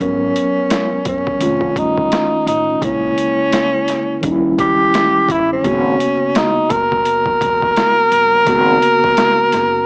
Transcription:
Already playing: F#3 C#4
0.00 G#1 B3 C#4 A#4, kick, closed hi-hat
0.36 closed hi-hat
0.70 snare, closed hi-hat
0.91 muted upright bass stroke
1.05 F#1 C#4, kick, closed hi-hat
1.27 kick
1.38 F1 D#3 G#3 C#4, closed hi-hat
1.42 A3 F4
1.61 kick
1.76 G1 D#4, kick, closed hi-hat
1.98 kick
2.12 snare, closed hi-hat
2.46 A1 D#4, closed hi-hat
2.80 A#1 C#3 G#3 A#3, kick, closed hi-hat
2.84 C#4 E4
3.18 closed hi-hat
3.52 snare, closed hi-hat
3.88 snare, closed hi-hat
4.21 D#2 D#3 G3 C#4, kick, closed hi-hat
4.25 D#4
4.32 E4
4.58 C#2 G4, kick, closed hi-hat
4.94 snare, closed hi-hat
5.29 G1 E4, kick, closed hi-hat
5.53 C#4
5.62 G#1 C#3 A#3 B3, kick, closed hi-hat
5.66 F#4
6.00 closed hi-hat
6.35 D#4, snare, closed hi-hat
6.57 muted upright bass stroke
6.70 F#1 A#4, kick, closed hi-hat
6.92 kick
7.05 closed hi-hat
7.26 kick
7.41 E1, kick, closed hi-hat
7.62 kick
7.76 snare, closed hi-hat
8.12 G1, closed hi-hat
8.45 G#1 C#3 A#3 B3, kick, closed hi-hat
8.49 F#4
8.82 closed hi-hat
9.04 kick
9.17 snare, closed hi-hat
9.39 muted upright bass stroke
9.52 F#1, snare, closed hi-hat

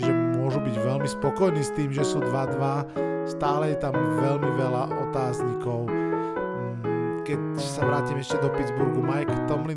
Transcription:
0.02 E3 E4 E5
0.52 G#3 D#5
0.76 C#5
1.00 B4
1.24 A4
1.48 G#4
1.98 F#3 D#4 F#4
2.22 B4
2.47 C#3 A#4
2.96 E3 C#4 G#4
3.45 F#4
3.70 C#5
3.94 D#3 D#4 B4
4.18 A4
4.42 D#3 F#4 B4
4.91 A4
5.15 G#4
5.39 F#4
5.88 E3 E4 G#4
6.12 A4
6.36 F#3 B4
6.84 E3 G#4
7.33 D#3
7.57 C#3
7.82 B2 F#4 B4
8.30 C#3 A#4 B4
8.54 G#4
8.79 D#3 F#4
9.03 E4
9.28 B2 D#4

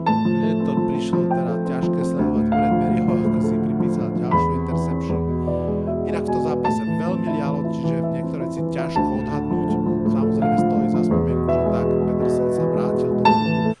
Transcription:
Already playing: E3 C4 E4
0.06 A2 A5
0.25 F3
0.43 A3
0.60 C4
0.77 F3
0.95 C4
1.13 F3
1.31 G5
1.48 A3
1.65 C4
1.83 F3
2.01 C4
2.19 D2
2.35 A2
2.52 D3 F5
2.71 F3
2.89 A2
3.08 F3
3.25 A2
3.44 A4
3.61 D3
3.80 F3
3.98 A2
4.15 F3
4.31 E2 B5
4.53 C3
4.71 E3
4.90 C4
5.09 E2
5.28 B2
5.47 E3 D5
5.67 G#3
5.87 B2 E5
6.08 G#3
6.28 B2 G#5
6.49 B4
6.65 A2 A5
6.87 E3
7.07 C4
7.27 E4
7.45 E3
7.64 E4
7.84 E3
8.03 E5
8.22 C4
8.40 E4
8.57 E3
8.78 E4
8.96 D2 A5
9.14 A2
9.32 D3
9.50 F3
9.69 A2
9.86 F3
10.05 A2
10.22 A4
10.41 D3 F5
10.58 F3
10.76 A2
10.94 F3
11.10 E2
11.29 B2
11.47 E3 E5
11.65 G#3
11.83 B2
12.01 G#3
12.20 B2
12.39 B4
12.57 E3
12.75 G#3
12.93 B2
13.11 G#3
13.25 A2 A5
13.46 E3
13.65 A3

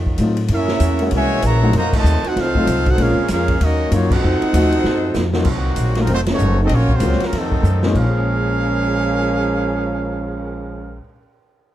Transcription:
Already playing: F2 D#3 F#3 A3 F4
0.06 kick
0.18 A2 F#3 A3 C4 D#4 F4, hi-hat pedal, ride
0.37 ride
0.48 F#2 A#3 C#4 E4, kick, ride
0.52 A#3 C#4 E4 F#4 A#4 E5
0.68 snare
0.80 E2, kick, hi-hat pedal, ride
0.99 G#3 A#3 C#4 E4 F#4, ride
1.11 C2 E3 G#3 C#4, kick, ride
1.16 F#4 C#5 E5 G#5
1.42 A#1 C#3 E3 A#3 F#4 C#5 E5 A#5, kick, hi-hat pedal, ride
1.62 F#3 A3 C4 D#4 F#4
1.73 F2 D#3 F3 A3 A#3 F#4 C5 D#5, kick, ride
1.77 A#5
1.93 C3 D#3 A3, kick, crash
1.98 F#4 C5 D#5 A5
2.04 D#2, hi-hat pedal
2.23 C4 D#4 F#4, muted upright bass stroke, ride
2.27 D#4 A4 C5 F#5
2.36 C#2 A3 C4 D#4 F4 A4 C5 F5, kick, snare, ride
2.55 F#3 A3 C4 D#4 F4, kick
2.67 C2, hi-hat pedal, ride
2.86 C4 D#4 F#4 C5 F#5, kick, ride
2.90 A4
2.96 A#1 C#3 G#3 A#3 C#4 F4, kick, ride
3.00 G#3 A#3 C4 C#4 F4 G#4 A#4 F5
3.19 muted upright bass stroke
3.28 F2 G#3 C#4 F4 G#4 A#4 F5, kick, snare, hi-hat pedal, ride
3.48 kick, ride
3.58 D#2 D#3 C#4, kick, ride
3.62 F#3 A#3 C#4 D#4 F#4 A#4 D#5
3.91 F#2 F#3 A#3 C#4 D#4 F4 F#4 C#5, kick, hi-hat pedal, ride
4.11 C4 D#4 F#4 A4 C5 F#5, kick, crash
4.23 F2 F3 A3 D#4
4.42 muted upright bass stroke, ride
4.53 D#2 F3 A3 C4 D#4 F#4, kick, hi-hat pedal, ride
4.72 ride
4.84 F#2, snare
5.14 F2, snare, hi-hat pedal
5.33 F#3 A#3 C4 D#4 F#4, snare
5.43 C2 F4, kick, crash
5.48 A#2 D#3 F#3 A#3 C4 F#4
5.76 A#1, kick, hi-hat pedal, ride
5.95 D#3 F#3 A3 A#3 C4 D#4 F4, snare, ride
6.01 F#3 C4 D#4 A#4
6.07 F1 D#3 A3 C4, kick, ride
6.13 A3 D#4 F#4 C5
6.26 D#3 A3 C#4, snare, ride
6.34 A3 D#4 F#4 C#5
6.38 F#1, hi-hat pedal
6.61 A3 C4 D#4 F#4 A4
6.65 A#1 C4 D#5, ride
6.70 F#3 C#4, kick
6.74 A#3 F4 F#4 C#5
6.89 kick
6.93 C#3 F#3 A#3 C4 F4 F#4 C5
7.00 C#2 F#3 G#3 A#3 C#4 F4, hi-hat pedal, ride
7.12 snare
7.20 F#3, muted upright bass stroke, snare, ride
7.25 C#3 F#3 A#3 C#4 F4 A#4
7.32 F2 C3 D#3 A3, kick, snare, ride
7.38 F#3 C4 D#4 A4
7.52 kick
7.63 F#2, hi-hat pedal
7.83 A#2 G#3 A#3 C4 C#4 D#4, snare
7.91 A#1 F3 G#3 A#3, kick
7.95 A#2 C#4 G#4 A#4 C5 F5, crash
8.03 C#4
8.10 G#4
8.14 cymbal swell

